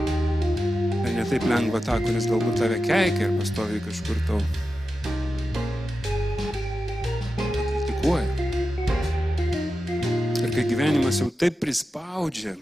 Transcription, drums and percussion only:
0.07 hi-hat pedal soft
0.07 ride medium
0.42 ride soft
0.57 ride medium
0.92 ride soft
1.07 hi-hat pedal soft
1.07 ride medium
1.23 snare soft
1.40 snare soft
1.40 ride soft
1.56 ride medium
1.90 kick soft
1.90 ride soft
2.06 hi-hat pedal medium
2.06 ride medium
2.40 ride soft
2.56 ride medium
2.91 ride soft
3.06 hi-hat pedal medium
3.06 ride medium
3.41 ride soft
3.56 ride medium
3.90 ride soft
4.05 hi-hat pedal medium
4.05 ride medium
4.39 ride soft
4.54 ride medium
4.88 ride soft
5.04 hi-hat pedal soft
5.04 ride medium
5.38 ride soft
5.54 ride medium
5.88 ride soft
6.04 hi-hat pedal medium
6.04 ride medium
6.38 snare soft
6.38 ride soft
6.54 ride medium
6.88 ride soft
7.04 hi-hat pedal soft
7.04 ride medium
7.20 snare soft
7.38 snare soft
7.38 ride soft
7.54 ride medium
7.88 ride soft
8.03 hi-hat pedal medium
8.03 ride medium
8.37 ride soft
8.52 ride medium
8.87 kick medium
8.87 ride medium
9.02 hi-hat pedal medium
9.37 ride soft
9.52 ride medium
9.87 ride soft
10.02 hi-hat pedal medium
10.02 ride medium
10.37 ride soft
10.52 ride medium
10.87 snare soft
10.87 ride soft
11.02 hi-hat pedal medium
11.02 ride medium

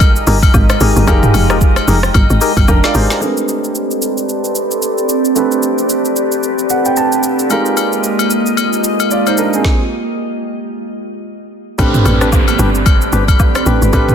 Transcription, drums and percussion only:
0.00 kick loud
0.00 high agogo medium
0.00 shaker medium
0.16 shaker medium
0.27 open hi-hat medium
0.27 shaker loud
0.43 kick loud
0.43 high agogo medium
0.43 shaker medium
0.54 kick loud
0.54 low woodblock medium
0.54 shaker medium
0.69 cross-stick medium
0.69 high agogo medium
0.69 shaker medium
0.81 open hi-hat medium
0.81 shaker loud
0.96 shaker medium
1.07 kick loud
1.07 high agogo medium
1.07 shaker medium
1.23 mid tom loud
1.23 shaker medium
1.34 open hi-hat medium
1.34 high agogo medium
1.34 shaker medium
1.50 cross-stick medium
1.50 shaker soft
1.61 kick loud
1.61 shaker medium
1.76 cross-stick medium
1.76 high agogo medium
1.76 shaker medium
1.88 open hi-hat medium
1.88 shaker medium
2.03 cross-stick medium
2.03 shaker medium
2.14 kick loud
2.14 high agogo medium
2.14 shaker medium
2.30 shaker medium
2.41 open hi-hat medium
2.41 shaker loud
2.57 kick loud
2.57 high agogo medium
2.57 shaker medium
2.68 kick loud
2.68 low woodblock medium
2.68 shaker medium
2.84 snare medium
2.84 high agogo medium
2.84 shaker soft
2.95 open hi-hat medium
2.95 shaker loud
3.10 snare medium
3.10 shaker soft
3.22 shaker medium
3.37 shaker medium
3.49 shaker medium
3.64 shaker soft
3.75 shaker medium
3.91 shaker medium
4.02 shaker medium
4.18 shaker soft
4.29 shaker soft
4.44 shaker soft
4.55 shaker medium
4.71 shaker medium
4.82 shaker medium
4.98 shaker soft
5.09 shaker loud
5.25 shaker soft
5.36 shaker medium
5.51 shaker soft
5.63 shaker medium
5.78 shaker soft
5.89 shaker medium
6.05 shaker medium
6.16 shaker medium
6.32 shaker medium
6.43 shaker soft
6.59 shaker soft
6.70 shaker medium
6.85 shaker medium
6.97 shaker medium
7.12 shaker soft
7.23 shaker loud
7.39 shaker soft
7.50 high agogo medium
7.50 shaker medium
7.66 shaker medium
7.77 high agogo medium
7.77 shaker medium
7.93 shaker soft
8.04 shaker medium
8.19 high agogo medium
8.19 shaker medium
8.30 shaker medium
8.46 shaker soft
8.57 high agogo medium
8.57 shaker medium
8.73 shaker soft
8.84 shaker medium
9.00 high agogo medium
9.00 shaker medium
9.11 shaker medium
9.27 high agogo medium
9.27 shaker soft
9.38 shaker loud
9.53 shaker soft
9.65 kick loud
9.65 snare medium
11.79 kick loud
11.79 high agogo medium
11.79 shaker medium
11.94 mid tom loud
11.94 shaker medium
12.05 high agogo medium
12.05 shaker medium
12.21 cross-stick medium
12.21 shaker soft
12.32 kick medium
12.32 low woodblock medium
12.32 shaker medium
12.48 high agogo medium
12.48 shaker medium
12.59 shaker medium
12.75 shaker soft
12.86 kick loud
12.86 high agogo medium
12.86 shaker medium
13.02 shaker medium
13.13 shaker loud
13.28 kick loud
13.28 high agogo medium
13.28 shaker medium
13.40 kick loud
13.40 low woodblock medium
13.40 shaker medium
13.55 cross-stick medium
13.55 high agogo medium
13.55 shaker soft
13.66 shaker loud
13.82 shaker soft
13.93 kick loud
13.93 high agogo medium
13.93 shaker medium
14.09 mid tom medium
14.09 shaker medium

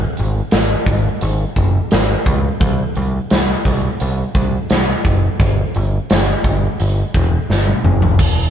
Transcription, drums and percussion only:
0.17 closed hi-hat medium
0.51 snare loud
0.51 closed hi-hat medium
0.86 kick medium
0.86 closed hi-hat medium
1.21 closed hi-hat medium
1.56 kick medium
1.56 closed hi-hat medium
1.91 snare medium
1.91 closed hi-hat medium
2.26 kick medium
2.26 closed hi-hat medium
2.61 kick loud
2.61 closed hi-hat medium
2.95 closed hi-hat medium
3.30 snare medium
3.30 closed hi-hat medium
3.65 kick medium
3.65 snare soft
3.65 closed hi-hat medium
4.00 closed hi-hat medium
4.35 kick medium
4.35 closed hi-hat medium
4.70 snare loud
4.70 closed hi-hat medium
5.05 kick medium
5.05 closed hi-hat medium
5.40 kick loud
5.40 closed hi-hat medium
5.75 closed hi-hat medium
6.10 snare loud
6.10 closed hi-hat medium
6.44 kick medium
6.44 closed hi-hat medium
6.80 closed hi-hat medium
7.14 kick medium
7.14 closed hi-hat medium
7.50 snare medium
7.67 high tom medium
7.85 mid tom medium
8.02 floor tom medium
8.19 kick medium
8.19 crash medium

